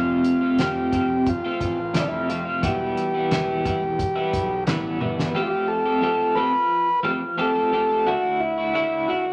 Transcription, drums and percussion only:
0.24 closed hi-hat
0.59 snare, closed hi-hat
0.93 kick, closed hi-hat
1.26 kick, closed hi-hat
1.61 kick, closed hi-hat
1.94 snare, closed hi-hat
2.30 closed hi-hat
2.63 kick, closed hi-hat
2.97 closed hi-hat
3.31 snare, closed hi-hat
3.65 kick, closed hi-hat
3.99 kick, closed hi-hat
4.33 kick, closed hi-hat
4.67 snare, closed hi-hat
5.01 high tom
5.19 snare

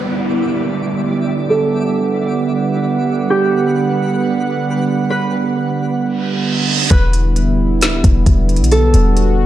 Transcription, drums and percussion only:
6.91 kick, closed hi-hat
7.13 closed hi-hat
7.36 closed hi-hat
7.81 snare, closed hi-hat
8.04 kick, closed hi-hat
8.26 kick, closed hi-hat
8.49 closed hi-hat
8.56 closed hi-hat
8.64 closed hi-hat
8.71 closed hi-hat
8.94 closed hi-hat
9.17 closed hi-hat

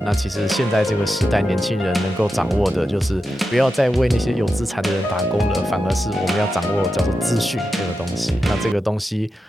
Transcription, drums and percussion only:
0.12 kick, closed hi-hat
0.35 snare, closed hi-hat
0.50 snare, closed hi-hat
0.73 snare
0.85 closed hi-hat
1.07 closed hi-hat
1.21 kick, closed hi-hat
1.58 closed hi-hat
1.95 snare, closed hi-hat
2.30 closed hi-hat
2.51 kick, closed hi-hat
2.66 closed hi-hat
3.01 kick, closed hi-hat
3.23 snare, closed hi-hat
3.39 snare, closed hi-hat
3.62 snare
3.74 closed hi-hat
3.94 kick, closed hi-hat
4.10 kick, closed hi-hat
4.48 kick, closed hi-hat
4.84 snare, closed hi-hat
5.19 closed hi-hat
5.40 kick, closed hi-hat
5.55 closed hi-hat
5.90 kick, closed hi-hat
6.12 snare, closed hi-hat
6.27 snare, closed hi-hat
6.50 snare
6.62 closed hi-hat
6.84 closed hi-hat
6.99 kick, closed hi-hat
7.36 closed hi-hat
7.58 snare
7.73 snare, closed hi-hat
8.07 closed hi-hat
8.29 kick, closed hi-hat
8.43 kick, snare, crash

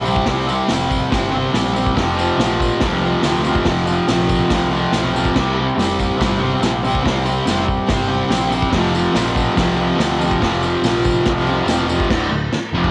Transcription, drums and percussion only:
0.05 tambourine
0.16 kick
0.26 kick, snare, open hi-hat
0.49 tambourine
0.60 tambourine
0.68 snare, open hi-hat, tambourine
0.91 kick, tambourine
1.12 kick, snare, open hi-hat, tambourine
1.54 snare, open hi-hat, tambourine
1.76 tambourine
1.86 kick, tambourine
1.97 kick, snare, open hi-hat
2.19 tambourine
2.29 tambourine
2.39 snare, open hi-hat, tambourine
2.60 kick, tambourine
2.80 kick, snare, open hi-hat, tambourine
3.23 snare, open hi-hat, tambourine
3.45 tambourine
3.55 kick, tambourine
3.65 kick, snare, open hi-hat, tambourine
3.77 tambourine
3.87 tambourine
4.08 snare, open hi-hat, tambourine
4.29 kick, tambourine
4.41 tambourine
4.50 kick, snare, open hi-hat, tambourine
4.62 tambourine
4.73 tambourine
4.92 snare, open hi-hat, tambourine
5.05 tambourine
5.16 tambourine
5.25 kick, tambourine
5.36 kick, snare, crash
5.69 tambourine
5.79 snare, open hi-hat, tambourine
6.00 kick, tambourine
6.21 kick, snare, open hi-hat, tambourine
6.63 snare, open hi-hat, tambourine
6.84 tambourine
6.94 kick, tambourine
7.06 kick, snare, open hi-hat
7.26 tambourine
7.47 snare, open hi-hat, tambourine
7.68 kick, tambourine
7.88 kick, snare, open hi-hat, tambourine
8.31 snare, open hi-hat, tambourine
8.52 tambourine
8.62 kick, tambourine
8.72 kick, snare, open hi-hat
8.95 tambourine
9.05 tambourine
9.15 snare, open hi-hat, tambourine
9.36 kick, tambourine
9.57 kick, snare, open hi-hat, tambourine
10.00 snare, open hi-hat, tambourine
10.21 tambourine
10.31 kick, tambourine
10.42 kick, snare, open hi-hat
10.53 tambourine
10.63 tambourine
10.84 snare, open hi-hat, tambourine
11.04 kick, tambourine
11.25 kick, snare, open hi-hat, tambourine
11.47 tambourine
11.68 snare, open hi-hat, tambourine
11.78 tambourine
11.89 tambourine
12.00 kick
12.11 kick, snare, crash
12.52 snare, crash
12.84 kick

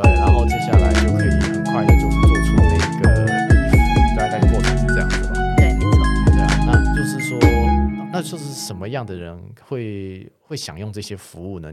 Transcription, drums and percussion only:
0.04 kick, closed hi-hat
0.16 closed hi-hat
0.27 kick, closed hi-hat
0.39 closed hi-hat
0.50 closed hi-hat
0.62 closed hi-hat
0.73 kick, closed hi-hat
0.79 closed hi-hat
0.85 closed hi-hat
0.91 closed hi-hat
0.96 clap, closed hi-hat
1.08 closed hi-hat
1.19 closed hi-hat
1.31 closed hi-hat
1.42 clap, closed hi-hat
1.54 closed hi-hat
1.66 closed hi-hat
1.89 kick, closed hi-hat
2.00 closed hi-hat
2.11 closed hi-hat
2.23 kick, closed hi-hat
2.35 closed hi-hat
2.46 closed hi-hat
2.58 kick, closed hi-hat
2.64 closed hi-hat
2.69 closed hi-hat
2.75 closed hi-hat
2.81 clap, closed hi-hat
2.92 closed hi-hat
3.04 kick, closed hi-hat
3.16 closed hi-hat
3.27 closed hi-hat
3.39 closed hi-hat
3.50 kick, closed hi-hat
3.73 kick, closed hi-hat
3.85 closed hi-hat
3.96 kick, closed hi-hat
4.08 closed hi-hat
4.20 closed hi-hat
4.31 closed hi-hat
4.42 kick, closed hi-hat
4.48 closed hi-hat
4.54 closed hi-hat
4.60 closed hi-hat
4.66 clap, closed hi-hat
4.77 closed hi-hat
4.89 closed hi-hat
5.01 closed hi-hat
5.12 clap, closed hi-hat
5.23 closed hi-hat
5.35 closed hi-hat
5.58 kick, closed hi-hat
5.70 closed hi-hat
5.81 closed hi-hat
5.92 kick, closed hi-hat
6.04 closed hi-hat
6.16 closed hi-hat
6.27 kick, closed hi-hat, open hi-hat
6.33 closed hi-hat
6.39 closed hi-hat
6.44 closed hi-hat
6.50 clap, closed hi-hat
6.62 closed hi-hat
6.73 kick, closed hi-hat
6.85 closed hi-hat
7.42 kick, snare

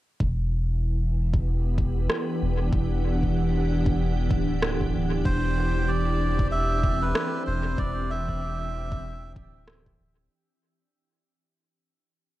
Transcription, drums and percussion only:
0.20 kick
1.34 kick
1.78 kick
2.10 cross-stick
2.73 kick
3.23 kick
3.86 kick
4.31 kick
4.62 cross-stick
4.81 kick
5.25 kick
6.39 kick
6.83 kick
7.15 cross-stick
7.78 kick
8.29 kick
8.92 kick
9.36 kick
9.67 cross-stick
9.86 kick

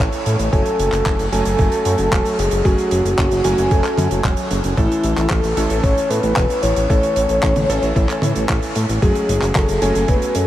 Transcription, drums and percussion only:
0.00 kick, clap
0.12 closed hi-hat
0.26 closed hi-hat
0.39 closed hi-hat
0.53 kick, closed hi-hat
0.66 closed hi-hat
0.79 closed hi-hat
0.92 clap, closed hi-hat
1.06 kick, clap, closed hi-hat
1.19 closed hi-hat
1.33 closed hi-hat
1.45 closed hi-hat
1.59 kick, closed hi-hat
1.72 closed hi-hat
1.85 closed hi-hat
1.98 closed hi-hat
2.12 kick, clap, closed hi-hat
2.25 closed hi-hat
2.39 closed hi-hat
2.51 closed hi-hat
2.65 kick, closed hi-hat
2.78 closed hi-hat
2.91 closed hi-hat
3.06 closed hi-hat
3.18 kick, clap, closed hi-hat
3.31 closed hi-hat
3.44 closed hi-hat
3.58 closed hi-hat
3.71 kick, closed hi-hat
3.84 clap, closed hi-hat
3.98 closed hi-hat, high tom
4.11 closed hi-hat
4.24 kick, clap, closed hi-hat
4.37 closed hi-hat
4.51 closed hi-hat
4.64 closed hi-hat
4.77 kick, closed hi-hat
4.92 closed hi-hat
5.03 closed hi-hat
5.17 clap, closed hi-hat
5.30 kick, clap, closed hi-hat
5.44 closed hi-hat
5.57 closed hi-hat
5.70 closed hi-hat
5.84 kick, closed hi-hat
5.98 closed hi-hat
6.10 closed hi-hat
6.23 closed hi-hat
6.36 kick, clap, closed hi-hat
6.50 closed hi-hat
6.63 closed hi-hat
6.76 closed hi-hat
6.90 kick, closed hi-hat
7.03 closed hi-hat
7.16 closed hi-hat
7.29 closed hi-hat
7.43 kick, clap, closed hi-hat
7.56 closed hi-hat, high tom
7.70 closed hi-hat
7.83 closed hi-hat
7.96 kick, closed hi-hat
8.09 clap, closed hi-hat
8.22 closed hi-hat, high tom
8.36 closed hi-hat
8.49 kick, clap, closed hi-hat
8.62 closed hi-hat
8.75 closed hi-hat
8.89 closed hi-hat
9.02 kick, closed hi-hat
9.15 closed hi-hat
9.29 closed hi-hat
9.42 clap, closed hi-hat
9.55 kick, clap, closed hi-hat
9.69 closed hi-hat
9.82 closed hi-hat
9.95 closed hi-hat
10.08 kick, closed hi-hat
10.22 closed hi-hat
10.35 closed hi-hat

